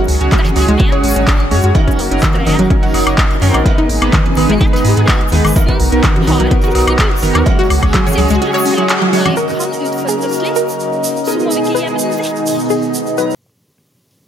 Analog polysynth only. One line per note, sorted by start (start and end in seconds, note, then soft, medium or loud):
0.21 0.31 G#3 medium
0.21 0.31 C#4 medium
0.21 0.31 F#4 medium
0.21 0.31 C#5 loud
0.56 0.67 G#3 medium
0.56 0.67 C#4 medium
0.56 0.67 F#4 medium
0.56 0.67 C#5 medium
0.80 1.13 G#3 medium
0.80 1.13 C#4 medium
0.80 1.13 F#4 medium
0.80 1.13 C#5 medium
1.16 1.26 G#3 medium
1.16 1.26 C#4 medium
1.16 1.26 F#4 medium
1.16 1.26 C#5 medium
1.51 1.69 G#3 medium
1.51 1.69 C#4 medium
1.51 1.69 F#4 medium
1.51 1.69 C#5 loud
1.75 1.86 F#3 medium
1.75 1.86 C#4 medium
1.75 1.86 D#4 medium
1.75 1.86 A#4 medium
2.11 2.22 F#3 medium
2.11 2.22 C#4 medium
2.11 2.22 D#4 medium
2.11 2.22 A#4 loud
2.46 2.58 F#3 medium
2.46 2.58 C#4 medium
2.46 2.58 D#4 medium
2.46 2.58 A#4 medium
2.70 3.04 F#3 medium
2.70 3.03 C#4 medium
2.70 3.04 D#4 medium
2.70 3.04 A#4 medium
3.07 3.17 F#3 medium
3.07 3.17 C#4 medium
3.07 3.17 D#4 medium
3.07 3.17 A#4 medium
3.42 3.59 F#3 medium
3.42 3.59 C#4 medium
3.42 3.59 D#4 medium
3.42 3.59 A#4 loud
3.66 3.77 G#3 medium
3.66 3.77 B3 medium
3.66 3.77 D#4 medium
3.66 3.77 B4 medium
4.02 4.12 G#3 medium
4.02 4.12 B3 medium
4.02 4.12 D#4 medium
4.02 4.12 B4 loud
4.37 4.48 G#3 medium
4.37 4.48 B3 medium
4.37 4.48 D#4 medium
4.37 4.48 B4 medium
4.61 4.94 G#3 medium
4.61 4.94 B3 medium
4.61 4.94 D#4 medium
4.61 4.94 B4 medium
4.97 5.07 G#3 medium
4.97 5.07 B3 medium
4.97 5.07 D#4 medium
4.97 5.07 B4 medium
5.32 5.50 G#3 medium
5.32 5.50 B3 medium
5.32 5.50 D#4 medium
5.32 5.50 B4 loud
5.56 5.67 F#3 medium
5.56 5.67 B3 medium
5.56 5.67 D#4 medium
5.56 5.67 A#4 medium
5.92 6.03 F#3 medium
5.92 6.03 B3 medium
5.92 6.02 D#4 medium
5.92 6.03 A#4 loud
6.27 6.39 F#3 medium
6.27 6.39 B3 medium
6.27 6.39 D#4 medium
6.27 6.39 A#4 medium
6.51 6.84 F#3 medium
6.51 6.84 B3 medium
6.51 6.84 D#4 medium
6.51 6.84 A#4 medium
6.87 6.98 F#3 medium
6.87 6.98 B3 medium
6.87 6.98 D#4 medium
6.87 6.98 A#4 medium
7.22 7.40 F#3 medium
7.22 7.40 B3 medium
7.22 7.40 D#4 medium
7.22 7.40 A#4 loud
7.46 7.58 G#3 medium
7.46 7.58 C#4 medium
7.46 7.58 F#4 medium
7.46 7.58 C#5 medium
7.83 7.93 G#3 loud
7.83 7.93 C#4 medium
7.83 7.93 F#4 medium
7.83 7.93 C#5 loud
8.18 8.29 G#3 medium
8.18 8.29 C#4 medium
8.18 8.29 F#4 medium
8.18 8.29 C#5 medium
8.41 8.75 G#3 medium
8.41 8.75 C#4 medium
8.41 8.75 F#4 medium
8.41 8.75 C#5 medium
8.78 8.88 G#3 medium
8.78 8.88 C#4 medium
8.78 8.88 F#4 medium
8.78 8.88 C#5 medium
9.13 9.31 G#3 loud
9.13 9.31 C#4 medium
9.13 9.31 F#4 medium
9.13 9.31 C#5 loud
9.37 11.25 C#4 medium
9.37 11.25 F#4 medium
9.37 11.25 A#4 medium
9.37 11.25 D#5 medium
11.27 13.15 B3 medium
11.27 13.15 D#4 medium
11.27 13.15 G#4 medium
11.27 13.15 D#5 medium
13.18 13.35 F#3 medium
13.18 13.35 B3 medium
13.18 13.35 D#4 medium
13.18 13.35 A#5 medium